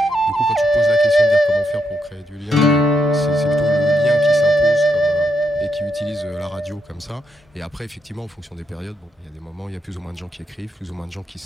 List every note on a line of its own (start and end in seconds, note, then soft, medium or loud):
0.11 0.32 A5 medium
0.11 0.16 C6 medium
0.33 0.58 A5 medium
0.33 0.37 C6 medium
0.56 2.05 D5 medium
2.51 9.14 D3 soft
2.56 8.22 A3 soft
2.61 7.37 D4 soft
2.61 6.71 D5 medium